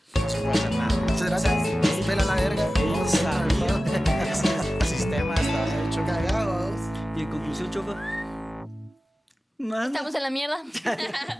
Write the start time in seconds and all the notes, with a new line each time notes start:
0.16 A1 A2 C#5, kick, closed hi-hat
0.34 G#4, closed hi-hat
0.43 A1
0.52 A4 C#5, snare, closed hi-hat
0.61 B4
0.70 E2 A3 B4, closed hi-hat
0.90 G#4 C#5, kick, closed hi-hat
1.00 A1
1.08 E3 E5, kick, closed hi-hat
1.27 A1 C#5, closed hi-hat
1.45 E2 A2 G#4 C#5, kick, closed hi-hat
1.64 G#4 A4, snare, closed hi-hat
1.73 E2
1.83 B4 C#5, snare, closed hi-hat
2.01 A1 A3 A4, snare, closed hi-hat
2.19 G#4 B4, kick, closed hi-hat
2.29 C#2
2.37 E3 A4, kick, closed hi-hat
2.57 G#1 B4 C#5, snare, closed hi-hat
2.75 F#1 F#3 A4 C#5, kick, closed hi-hat
2.94 G#4, closed hi-hat
3.03 F#1
3.12 B4 C#5, snare, closed hi-hat
3.31 C#2 A3 B4, closed hi-hat
3.50 G#4 C#5, kick, closed hi-hat
3.59 F#1
3.68 C#3 E5, kick, closed hi-hat
3.87 D2 A4 C#5, closed hi-hat
3.97 B4
4.06 G1 G3 G4 E5, kick, closed hi-hat
4.24 A4 E5, closed hi-hat
4.34 D2
4.43 C#5 E5, snare, closed hi-hat
4.61 G1 G4 A4, snare, closed hi-hat
4.80 E3 B4, kick, snare
4.90 B1
4.98 F#3 A4, mid tom
5.16 G1 G3 B4, floor tom
5.35 A1 A2 A4, kick, crash
5.41 C#4 C#5
5.45 E4 E5
5.49 A5
5.56 C#5
5.92 E5
5.98 A5
6.11 mid tom
6.20 floor tom
6.29 kick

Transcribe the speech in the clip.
no se puede hacer nada. Muchas gracias. Nos pela la verga. Ellos sabían que ese sistema estaba hecho. Cagados. Y en conclusión, chofa. Mano. Estamos en la mierda.